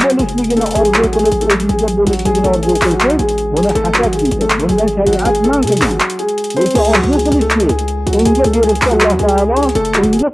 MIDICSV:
0, 0, Header, 1, 4, 480
1, 0, Start_track
1, 0, Tempo, 375000
1, 964, Time_signature, 4, 2, 24, 8
1, 13093, End_track
2, 0, Start_track
2, 0, Title_t, "Grand piano"
2, 0, Program_c, 0, 0
2, 0, Note_on_c, 0, 54, 55
2, 0, Note_on_c, 0, 66, 72
2, 223, Note_off_c, 0, 66, 0
2, 227, Note_off_c, 0, 54, 0
2, 242, Note_on_c, 0, 68, 75
2, 252, Note_on_c, 0, 56, 58
2, 694, Note_off_c, 0, 68, 0
2, 699, Note_off_c, 0, 56, 0
2, 721, Note_on_c, 0, 69, 87
2, 732, Note_on_c, 0, 57, 69
2, 938, Note_off_c, 0, 69, 0
2, 944, Note_off_c, 0, 57, 0
2, 959, Note_on_c, 0, 68, 100
2, 970, Note_on_c, 0, 56, 75
2, 1177, Note_off_c, 0, 68, 0
2, 1183, Note_off_c, 0, 56, 0
2, 1202, Note_on_c, 0, 66, 77
2, 1212, Note_on_c, 0, 54, 62
2, 1419, Note_off_c, 0, 66, 0
2, 1424, Note_off_c, 0, 54, 0
2, 1444, Note_on_c, 0, 68, 88
2, 1455, Note_on_c, 0, 56, 60
2, 1783, Note_off_c, 0, 68, 0
2, 1788, Note_off_c, 0, 56, 0
2, 1802, Note_on_c, 0, 69, 77
2, 1812, Note_on_c, 0, 57, 60
2, 2141, Note_off_c, 0, 69, 0
2, 2147, Note_off_c, 0, 57, 0
2, 2165, Note_on_c, 0, 68, 81
2, 2175, Note_on_c, 0, 56, 60
2, 2616, Note_off_c, 0, 68, 0
2, 2621, Note_off_c, 0, 56, 0
2, 2646, Note_on_c, 0, 66, 74
2, 2655, Note_on_c, 0, 54, 66
2, 2861, Note_off_c, 0, 66, 0
2, 2866, Note_off_c, 0, 54, 0
2, 2884, Note_on_c, 0, 68, 104
2, 2895, Note_on_c, 0, 56, 87
2, 3100, Note_off_c, 0, 68, 0
2, 3106, Note_off_c, 0, 56, 0
2, 3124, Note_on_c, 0, 69, 88
2, 3135, Note_on_c, 0, 57, 62
2, 3340, Note_off_c, 0, 69, 0
2, 3346, Note_off_c, 0, 57, 0
2, 3363, Note_on_c, 0, 68, 94
2, 3374, Note_on_c, 0, 56, 69
2, 3702, Note_off_c, 0, 68, 0
2, 3708, Note_off_c, 0, 56, 0
2, 3727, Note_on_c, 0, 66, 83
2, 3737, Note_on_c, 0, 54, 70
2, 4064, Note_off_c, 0, 66, 0
2, 4069, Note_off_c, 0, 54, 0
2, 4084, Note_on_c, 0, 68, 84
2, 4094, Note_on_c, 0, 56, 71
2, 4535, Note_off_c, 0, 68, 0
2, 4541, Note_off_c, 0, 56, 0
2, 4562, Note_on_c, 0, 68, 91
2, 4573, Note_on_c, 0, 56, 63
2, 4779, Note_off_c, 0, 68, 0
2, 4785, Note_off_c, 0, 56, 0
2, 4803, Note_on_c, 0, 69, 113
2, 4813, Note_on_c, 0, 57, 85
2, 5019, Note_off_c, 0, 69, 0
2, 5025, Note_off_c, 0, 57, 0
2, 5047, Note_on_c, 0, 66, 77
2, 5057, Note_on_c, 0, 54, 61
2, 5261, Note_off_c, 0, 66, 0
2, 5267, Note_off_c, 0, 54, 0
2, 5287, Note_on_c, 0, 68, 74
2, 5297, Note_on_c, 0, 56, 57
2, 5624, Note_off_c, 0, 68, 0
2, 5630, Note_off_c, 0, 56, 0
2, 5645, Note_on_c, 0, 69, 86
2, 5655, Note_on_c, 0, 57, 71
2, 5983, Note_off_c, 0, 69, 0
2, 5988, Note_off_c, 0, 57, 0
2, 6003, Note_on_c, 0, 68, 84
2, 6014, Note_on_c, 0, 56, 73
2, 6455, Note_off_c, 0, 68, 0
2, 6461, Note_off_c, 0, 56, 0
2, 6488, Note_on_c, 0, 66, 83
2, 6498, Note_on_c, 0, 54, 69
2, 6702, Note_off_c, 0, 66, 0
2, 6707, Note_off_c, 0, 54, 0
2, 6724, Note_on_c, 0, 68, 115
2, 6734, Note_on_c, 0, 56, 94
2, 6940, Note_off_c, 0, 68, 0
2, 6945, Note_off_c, 0, 56, 0
2, 6965, Note_on_c, 0, 69, 93
2, 6975, Note_on_c, 0, 57, 64
2, 7180, Note_off_c, 0, 69, 0
2, 7186, Note_off_c, 0, 57, 0
2, 7206, Note_on_c, 0, 68, 86
2, 7216, Note_on_c, 0, 56, 68
2, 7543, Note_off_c, 0, 68, 0
2, 7549, Note_off_c, 0, 56, 0
2, 7566, Note_on_c, 0, 66, 72
2, 7576, Note_on_c, 0, 54, 55
2, 7903, Note_off_c, 0, 66, 0
2, 7909, Note_off_c, 0, 54, 0
2, 7924, Note_on_c, 0, 68, 85
2, 7934, Note_on_c, 0, 56, 64
2, 8375, Note_off_c, 0, 68, 0
2, 8381, Note_off_c, 0, 56, 0
2, 8403, Note_on_c, 0, 72, 92
2, 8413, Note_on_c, 0, 60, 73
2, 8619, Note_off_c, 0, 72, 0
2, 8625, Note_off_c, 0, 60, 0
2, 8640, Note_on_c, 0, 68, 104
2, 8651, Note_on_c, 0, 56, 77
2, 8857, Note_off_c, 0, 68, 0
2, 8863, Note_off_c, 0, 56, 0
2, 8885, Note_on_c, 0, 66, 84
2, 8895, Note_on_c, 0, 54, 66
2, 9100, Note_off_c, 0, 66, 0
2, 9106, Note_off_c, 0, 54, 0
2, 9121, Note_on_c, 0, 68, 79
2, 9132, Note_on_c, 0, 56, 65
2, 9461, Note_off_c, 0, 68, 0
2, 9467, Note_off_c, 0, 56, 0
2, 9482, Note_on_c, 0, 69, 87
2, 9494, Note_on_c, 0, 57, 66
2, 9821, Note_off_c, 0, 69, 0
2, 9827, Note_off_c, 0, 57, 0
2, 9846, Note_on_c, 0, 68, 84
2, 9854, Note_on_c, 0, 56, 60
2, 10296, Note_off_c, 0, 68, 0
2, 10301, Note_off_c, 0, 56, 0
2, 10324, Note_on_c, 0, 66, 80
2, 10334, Note_on_c, 0, 54, 62
2, 10540, Note_off_c, 0, 66, 0
2, 10545, Note_off_c, 0, 54, 0
2, 10563, Note_on_c, 0, 68, 102
2, 10573, Note_on_c, 0, 56, 84
2, 10779, Note_off_c, 0, 68, 0
2, 10785, Note_off_c, 0, 56, 0
2, 10804, Note_on_c, 0, 69, 77
2, 10814, Note_on_c, 0, 57, 62
2, 11020, Note_off_c, 0, 69, 0
2, 11025, Note_off_c, 0, 57, 0
2, 11044, Note_on_c, 0, 68, 88
2, 11053, Note_on_c, 0, 56, 67
2, 11383, Note_off_c, 0, 68, 0
2, 11388, Note_off_c, 0, 56, 0
2, 11405, Note_on_c, 0, 66, 90
2, 11416, Note_on_c, 0, 54, 74
2, 11743, Note_off_c, 0, 66, 0
2, 11749, Note_off_c, 0, 54, 0
2, 11766, Note_on_c, 0, 68, 90
2, 11776, Note_on_c, 0, 56, 69
2, 12216, Note_off_c, 0, 68, 0
2, 12222, Note_off_c, 0, 56, 0
2, 12246, Note_on_c, 0, 68, 88
2, 12255, Note_on_c, 0, 56, 69
2, 12461, Note_off_c, 0, 68, 0
2, 12466, Note_off_c, 0, 56, 0
2, 12485, Note_on_c, 0, 69, 119
2, 12497, Note_on_c, 0, 57, 89
2, 12700, Note_off_c, 0, 69, 0
2, 12707, Note_off_c, 0, 57, 0
2, 12729, Note_on_c, 0, 66, 85
2, 12739, Note_on_c, 0, 54, 61
2, 12942, Note_off_c, 0, 66, 0
2, 12948, Note_off_c, 0, 54, 0
2, 12966, Note_on_c, 0, 68, 78
2, 12976, Note_on_c, 0, 56, 60
2, 13093, Note_off_c, 0, 56, 0
2, 13093, Note_off_c, 0, 68, 0
2, 13093, End_track
3, 0, Start_track
3, 0, Title_t, "808-style bass"
3, 0, Program_c, 1, 38
3, 244, Note_on_c, 1, 30, 105
3, 936, Note_off_c, 1, 30, 0
3, 965, Note_on_c, 1, 33, 120
3, 1310, Note_off_c, 1, 33, 0
3, 1324, Note_on_c, 1, 33, 98
3, 1670, Note_off_c, 1, 33, 0
3, 1685, Note_on_c, 1, 33, 108
3, 2145, Note_off_c, 1, 33, 0
3, 2166, Note_on_c, 1, 33, 107
3, 2626, Note_off_c, 1, 33, 0
3, 2646, Note_on_c, 1, 33, 103
3, 2875, Note_off_c, 1, 33, 0
3, 2885, Note_on_c, 1, 33, 117
3, 3115, Note_off_c, 1, 33, 0
3, 3125, Note_on_c, 1, 33, 106
3, 3585, Note_off_c, 1, 33, 0
3, 3606, Note_on_c, 1, 33, 112
3, 3964, Note_on_c, 1, 37, 104
3, 3983, Note_off_c, 1, 33, 0
3, 4078, Note_off_c, 1, 37, 0
3, 4083, Note_on_c, 1, 33, 109
3, 4775, Note_off_c, 1, 33, 0
3, 4803, Note_on_c, 1, 32, 120
3, 5149, Note_off_c, 1, 32, 0
3, 5163, Note_on_c, 1, 32, 103
3, 5509, Note_off_c, 1, 32, 0
3, 5523, Note_on_c, 1, 32, 112
3, 5985, Note_off_c, 1, 32, 0
3, 6003, Note_on_c, 1, 32, 104
3, 6464, Note_off_c, 1, 32, 0
3, 6483, Note_on_c, 1, 32, 111
3, 6714, Note_off_c, 1, 32, 0
3, 6722, Note_on_c, 1, 32, 112
3, 7203, Note_on_c, 1, 48, 105
3, 7222, Note_off_c, 1, 32, 0
3, 7432, Note_off_c, 1, 48, 0
3, 7442, Note_on_c, 1, 32, 106
3, 7673, Note_off_c, 1, 32, 0
3, 8643, Note_on_c, 1, 37, 117
3, 8989, Note_off_c, 1, 37, 0
3, 9003, Note_on_c, 1, 37, 99
3, 9349, Note_off_c, 1, 37, 0
3, 9363, Note_on_c, 1, 37, 108
3, 9824, Note_off_c, 1, 37, 0
3, 9845, Note_on_c, 1, 37, 105
3, 10305, Note_off_c, 1, 37, 0
3, 10324, Note_on_c, 1, 37, 111
3, 10554, Note_off_c, 1, 37, 0
3, 10564, Note_on_c, 1, 37, 118
3, 10795, Note_off_c, 1, 37, 0
3, 10805, Note_on_c, 1, 37, 110
3, 11266, Note_off_c, 1, 37, 0
3, 11287, Note_on_c, 1, 37, 110
3, 11646, Note_on_c, 1, 40, 104
3, 11666, Note_off_c, 1, 37, 0
3, 11759, Note_off_c, 1, 40, 0
3, 11767, Note_on_c, 1, 37, 107
3, 12457, Note_off_c, 1, 37, 0
3, 12483, Note_on_c, 1, 30, 117
3, 12829, Note_off_c, 1, 30, 0
3, 12843, Note_on_c, 1, 30, 96
3, 13093, Note_off_c, 1, 30, 0
3, 13093, End_track
4, 0, Start_track
4, 0, Title_t, "Drums"
4, 5, Note_on_c, 9, 39, 123
4, 5, Note_on_c, 9, 42, 87
4, 126, Note_off_c, 9, 42, 0
4, 126, Note_on_c, 9, 42, 85
4, 133, Note_off_c, 9, 39, 0
4, 245, Note_off_c, 9, 42, 0
4, 245, Note_on_c, 9, 42, 75
4, 366, Note_off_c, 9, 42, 0
4, 366, Note_on_c, 9, 42, 58
4, 485, Note_off_c, 9, 42, 0
4, 485, Note_on_c, 9, 42, 57
4, 565, Note_off_c, 9, 42, 0
4, 565, Note_on_c, 9, 42, 59
4, 644, Note_off_c, 9, 42, 0
4, 644, Note_on_c, 9, 42, 57
4, 725, Note_off_c, 9, 42, 0
4, 725, Note_on_c, 9, 42, 46
4, 784, Note_off_c, 9, 42, 0
4, 784, Note_on_c, 9, 42, 55
4, 845, Note_off_c, 9, 42, 0
4, 845, Note_on_c, 9, 42, 67
4, 905, Note_off_c, 9, 42, 0
4, 905, Note_on_c, 9, 42, 77
4, 965, Note_off_c, 9, 42, 0
4, 965, Note_on_c, 9, 42, 91
4, 1088, Note_off_c, 9, 42, 0
4, 1088, Note_on_c, 9, 42, 64
4, 1205, Note_on_c, 9, 39, 108
4, 1207, Note_off_c, 9, 42, 0
4, 1207, Note_on_c, 9, 42, 67
4, 1325, Note_off_c, 9, 42, 0
4, 1325, Note_on_c, 9, 42, 57
4, 1333, Note_off_c, 9, 39, 0
4, 1446, Note_off_c, 9, 42, 0
4, 1446, Note_on_c, 9, 42, 62
4, 1526, Note_off_c, 9, 42, 0
4, 1526, Note_on_c, 9, 42, 66
4, 1606, Note_off_c, 9, 42, 0
4, 1606, Note_on_c, 9, 42, 65
4, 1685, Note_off_c, 9, 42, 0
4, 1685, Note_on_c, 9, 42, 76
4, 1807, Note_off_c, 9, 42, 0
4, 1807, Note_on_c, 9, 42, 59
4, 1925, Note_on_c, 9, 39, 122
4, 1926, Note_off_c, 9, 42, 0
4, 1926, Note_on_c, 9, 42, 86
4, 2047, Note_off_c, 9, 42, 0
4, 2047, Note_on_c, 9, 42, 84
4, 2053, Note_off_c, 9, 39, 0
4, 2167, Note_off_c, 9, 42, 0
4, 2167, Note_on_c, 9, 42, 73
4, 2287, Note_off_c, 9, 42, 0
4, 2287, Note_on_c, 9, 42, 57
4, 2406, Note_off_c, 9, 42, 0
4, 2406, Note_on_c, 9, 42, 73
4, 2534, Note_off_c, 9, 42, 0
4, 2645, Note_on_c, 9, 42, 60
4, 2726, Note_off_c, 9, 42, 0
4, 2726, Note_on_c, 9, 42, 63
4, 2805, Note_off_c, 9, 42, 0
4, 2805, Note_on_c, 9, 42, 61
4, 2885, Note_off_c, 9, 42, 0
4, 2885, Note_on_c, 9, 42, 89
4, 3007, Note_off_c, 9, 42, 0
4, 3007, Note_on_c, 9, 42, 62
4, 3128, Note_off_c, 9, 42, 0
4, 3128, Note_on_c, 9, 42, 68
4, 3245, Note_off_c, 9, 42, 0
4, 3245, Note_on_c, 9, 42, 57
4, 3364, Note_off_c, 9, 42, 0
4, 3364, Note_on_c, 9, 42, 64
4, 3444, Note_off_c, 9, 42, 0
4, 3444, Note_on_c, 9, 42, 66
4, 3525, Note_off_c, 9, 42, 0
4, 3525, Note_on_c, 9, 42, 65
4, 3605, Note_on_c, 9, 39, 92
4, 3605, Note_on_c, 9, 46, 77
4, 3653, Note_off_c, 9, 42, 0
4, 3726, Note_on_c, 9, 42, 61
4, 3733, Note_off_c, 9, 39, 0
4, 3733, Note_off_c, 9, 46, 0
4, 3845, Note_off_c, 9, 42, 0
4, 3845, Note_on_c, 9, 39, 120
4, 3845, Note_on_c, 9, 42, 89
4, 3966, Note_off_c, 9, 42, 0
4, 3966, Note_on_c, 9, 42, 85
4, 3973, Note_off_c, 9, 39, 0
4, 4086, Note_off_c, 9, 42, 0
4, 4086, Note_on_c, 9, 42, 72
4, 4207, Note_off_c, 9, 42, 0
4, 4207, Note_on_c, 9, 42, 58
4, 4325, Note_off_c, 9, 42, 0
4, 4325, Note_on_c, 9, 42, 71
4, 4453, Note_off_c, 9, 42, 0
4, 4564, Note_on_c, 9, 42, 63
4, 4644, Note_off_c, 9, 42, 0
4, 4644, Note_on_c, 9, 42, 64
4, 4724, Note_off_c, 9, 42, 0
4, 4724, Note_on_c, 9, 42, 63
4, 4805, Note_off_c, 9, 42, 0
4, 4805, Note_on_c, 9, 42, 90
4, 4926, Note_off_c, 9, 42, 0
4, 4926, Note_on_c, 9, 42, 60
4, 5045, Note_on_c, 9, 39, 107
4, 5047, Note_off_c, 9, 42, 0
4, 5047, Note_on_c, 9, 42, 67
4, 5164, Note_off_c, 9, 42, 0
4, 5164, Note_on_c, 9, 42, 57
4, 5173, Note_off_c, 9, 39, 0
4, 5284, Note_off_c, 9, 42, 0
4, 5284, Note_on_c, 9, 42, 62
4, 5364, Note_off_c, 9, 42, 0
4, 5364, Note_on_c, 9, 42, 64
4, 5443, Note_off_c, 9, 42, 0
4, 5443, Note_on_c, 9, 42, 61
4, 5522, Note_off_c, 9, 42, 0
4, 5522, Note_on_c, 9, 42, 76
4, 5643, Note_off_c, 9, 42, 0
4, 5643, Note_on_c, 9, 42, 63
4, 5762, Note_off_c, 9, 42, 0
4, 5762, Note_on_c, 9, 39, 120
4, 5762, Note_on_c, 9, 42, 87
4, 5883, Note_off_c, 9, 42, 0
4, 5883, Note_on_c, 9, 42, 84
4, 5890, Note_off_c, 9, 39, 0
4, 6003, Note_off_c, 9, 42, 0
4, 6003, Note_on_c, 9, 42, 74
4, 6124, Note_off_c, 9, 42, 0
4, 6124, Note_on_c, 9, 42, 59
4, 6243, Note_off_c, 9, 42, 0
4, 6243, Note_on_c, 9, 42, 69
4, 6371, Note_off_c, 9, 42, 0
4, 6483, Note_on_c, 9, 42, 62
4, 6563, Note_off_c, 9, 42, 0
4, 6563, Note_on_c, 9, 42, 61
4, 6643, Note_off_c, 9, 42, 0
4, 6643, Note_on_c, 9, 42, 64
4, 6723, Note_off_c, 9, 42, 0
4, 6723, Note_on_c, 9, 42, 87
4, 6844, Note_off_c, 9, 42, 0
4, 6844, Note_on_c, 9, 42, 61
4, 6965, Note_off_c, 9, 42, 0
4, 6965, Note_on_c, 9, 42, 65
4, 7081, Note_off_c, 9, 42, 0
4, 7081, Note_on_c, 9, 42, 59
4, 7202, Note_off_c, 9, 42, 0
4, 7202, Note_on_c, 9, 42, 64
4, 7262, Note_off_c, 9, 42, 0
4, 7262, Note_on_c, 9, 42, 63
4, 7323, Note_off_c, 9, 42, 0
4, 7323, Note_on_c, 9, 42, 62
4, 7383, Note_off_c, 9, 42, 0
4, 7383, Note_on_c, 9, 42, 61
4, 7444, Note_on_c, 9, 39, 94
4, 7444, Note_on_c, 9, 46, 79
4, 7511, Note_off_c, 9, 42, 0
4, 7565, Note_on_c, 9, 42, 61
4, 7572, Note_off_c, 9, 39, 0
4, 7572, Note_off_c, 9, 46, 0
4, 7683, Note_on_c, 9, 39, 119
4, 7684, Note_off_c, 9, 42, 0
4, 7684, Note_on_c, 9, 42, 86
4, 7806, Note_off_c, 9, 42, 0
4, 7806, Note_on_c, 9, 42, 89
4, 7811, Note_off_c, 9, 39, 0
4, 7924, Note_off_c, 9, 42, 0
4, 7924, Note_on_c, 9, 42, 74
4, 8046, Note_off_c, 9, 42, 0
4, 8046, Note_on_c, 9, 42, 57
4, 8164, Note_off_c, 9, 42, 0
4, 8164, Note_on_c, 9, 42, 59
4, 8243, Note_off_c, 9, 42, 0
4, 8243, Note_on_c, 9, 42, 59
4, 8324, Note_off_c, 9, 42, 0
4, 8324, Note_on_c, 9, 42, 59
4, 8404, Note_off_c, 9, 42, 0
4, 8404, Note_on_c, 9, 42, 44
4, 8464, Note_off_c, 9, 42, 0
4, 8464, Note_on_c, 9, 42, 55
4, 8523, Note_off_c, 9, 42, 0
4, 8523, Note_on_c, 9, 42, 67
4, 8583, Note_off_c, 9, 42, 0
4, 8583, Note_on_c, 9, 42, 75
4, 8644, Note_off_c, 9, 42, 0
4, 8644, Note_on_c, 9, 42, 90
4, 8644, Note_on_c, 9, 49, 109
4, 8765, Note_off_c, 9, 42, 0
4, 8765, Note_on_c, 9, 42, 62
4, 8772, Note_off_c, 9, 49, 0
4, 8884, Note_on_c, 9, 39, 106
4, 8886, Note_off_c, 9, 42, 0
4, 8886, Note_on_c, 9, 42, 67
4, 9004, Note_off_c, 9, 42, 0
4, 9004, Note_on_c, 9, 42, 59
4, 9012, Note_off_c, 9, 39, 0
4, 9124, Note_off_c, 9, 42, 0
4, 9124, Note_on_c, 9, 42, 64
4, 9205, Note_off_c, 9, 42, 0
4, 9205, Note_on_c, 9, 42, 62
4, 9284, Note_off_c, 9, 42, 0
4, 9284, Note_on_c, 9, 42, 63
4, 9365, Note_off_c, 9, 42, 0
4, 9365, Note_on_c, 9, 42, 80
4, 9486, Note_off_c, 9, 42, 0
4, 9486, Note_on_c, 9, 42, 59
4, 9604, Note_on_c, 9, 39, 122
4, 9605, Note_off_c, 9, 42, 0
4, 9605, Note_on_c, 9, 42, 87
4, 9726, Note_off_c, 9, 42, 0
4, 9726, Note_on_c, 9, 42, 88
4, 9732, Note_off_c, 9, 39, 0
4, 9845, Note_off_c, 9, 42, 0
4, 9845, Note_on_c, 9, 42, 76
4, 9966, Note_off_c, 9, 42, 0
4, 9966, Note_on_c, 9, 42, 56
4, 10086, Note_off_c, 9, 42, 0
4, 10086, Note_on_c, 9, 42, 72
4, 10214, Note_off_c, 9, 42, 0
4, 10325, Note_on_c, 9, 42, 60
4, 10404, Note_off_c, 9, 42, 0
4, 10404, Note_on_c, 9, 42, 64
4, 10485, Note_off_c, 9, 42, 0
4, 10485, Note_on_c, 9, 42, 62
4, 10565, Note_off_c, 9, 42, 0
4, 10565, Note_on_c, 9, 42, 88
4, 10688, Note_off_c, 9, 42, 0
4, 10688, Note_on_c, 9, 42, 60
4, 10807, Note_off_c, 9, 42, 0
4, 10807, Note_on_c, 9, 42, 67
4, 10924, Note_off_c, 9, 42, 0
4, 10924, Note_on_c, 9, 42, 58
4, 11045, Note_off_c, 9, 42, 0
4, 11045, Note_on_c, 9, 42, 62
4, 11124, Note_off_c, 9, 42, 0
4, 11124, Note_on_c, 9, 42, 63
4, 11204, Note_off_c, 9, 42, 0
4, 11204, Note_on_c, 9, 42, 64
4, 11286, Note_on_c, 9, 39, 95
4, 11286, Note_on_c, 9, 46, 80
4, 11332, Note_off_c, 9, 42, 0
4, 11406, Note_on_c, 9, 42, 61
4, 11414, Note_off_c, 9, 39, 0
4, 11414, Note_off_c, 9, 46, 0
4, 11525, Note_off_c, 9, 42, 0
4, 11525, Note_on_c, 9, 39, 122
4, 11525, Note_on_c, 9, 42, 91
4, 11646, Note_off_c, 9, 42, 0
4, 11646, Note_on_c, 9, 42, 85
4, 11653, Note_off_c, 9, 39, 0
4, 11765, Note_off_c, 9, 42, 0
4, 11765, Note_on_c, 9, 42, 75
4, 11886, Note_off_c, 9, 42, 0
4, 11886, Note_on_c, 9, 42, 59
4, 12005, Note_off_c, 9, 42, 0
4, 12005, Note_on_c, 9, 42, 72
4, 12133, Note_off_c, 9, 42, 0
4, 12243, Note_on_c, 9, 42, 62
4, 12324, Note_off_c, 9, 42, 0
4, 12324, Note_on_c, 9, 42, 62
4, 12404, Note_off_c, 9, 42, 0
4, 12404, Note_on_c, 9, 42, 63
4, 12484, Note_off_c, 9, 42, 0
4, 12484, Note_on_c, 9, 42, 89
4, 12607, Note_off_c, 9, 42, 0
4, 12607, Note_on_c, 9, 42, 63
4, 12726, Note_on_c, 9, 39, 110
4, 12727, Note_off_c, 9, 42, 0
4, 12727, Note_on_c, 9, 42, 68
4, 12845, Note_off_c, 9, 42, 0
4, 12845, Note_on_c, 9, 42, 57
4, 12854, Note_off_c, 9, 39, 0
4, 12964, Note_off_c, 9, 42, 0
4, 12964, Note_on_c, 9, 42, 64
4, 13045, Note_off_c, 9, 42, 0
4, 13045, Note_on_c, 9, 42, 64
4, 13093, Note_off_c, 9, 42, 0
4, 13093, End_track
0, 0, End_of_file